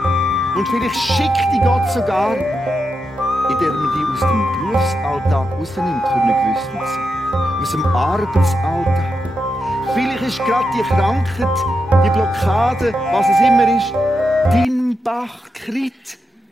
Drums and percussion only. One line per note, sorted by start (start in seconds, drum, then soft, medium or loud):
0.04 tabla na medium
0.04 tabla ge medium
0.31 tabla ge soft
0.56 tabla te medium
0.69 tabla te medium
0.82 tabla ke medium
0.96 tabla te medium
1.09 tabla na medium
1.09 tabla ge medium
1.61 tabla tin medium
1.61 tabla ge medium
1.88 tabla na medium
2.15 tabla te medium
2.28 tabla te medium
2.40 tabla ke medium
2.54 tabla te medium
2.67 tabla tin medium
2.93 tabla na medium
3.18 tabla na medium
3.45 tabla na medium
3.70 tabla te medium
3.83 tabla te medium
3.96 tabla ke soft
4.10 tabla te soft
4.22 tabla na medium
4.22 tabla ge medium
4.48 tabla te medium
4.74 tabla na medium
4.74 tabla ge medium
5.25 tabla tin medium
5.25 tabla ge medium
5.52 tabla na medium
5.77 tabla na medium
6.04 tabla na medium
6.29 tabla tin medium
6.56 tabla na medium
6.81 tabla na medium
7.33 tabla na medium
7.33 tabla ge medium
7.59 tabla ge soft
7.84 tabla na medium
7.84 tabla ge medium
8.11 tabla ge medium
8.36 tabla na loud
8.36 tabla ge loud
8.86 tabla tin medium
8.86 tabla ge medium
9.12 tabla na medium
9.25 tabla ke medium
9.37 tabla na medium
9.89 tabla tin medium
10.14 tabla na medium
10.40 tabla na medium
10.90 tabla na medium
10.90 tabla ge medium
11.16 tabla ge soft
11.42 tabla na medium
11.42 tabla ge medium
11.66 tabla ge soft
11.92 tabla na loud
11.92 tabla ge loud
12.42 tabla tin medium
12.42 tabla ge medium
12.68 tabla na medium
12.81 tabla ke medium
12.94 tabla na medium
13.19 tabla na medium
13.43 tabla tin medium
13.94 tabla na medium
14.20 tabla na medium
14.45 tabla na medium
14.45 tabla ge medium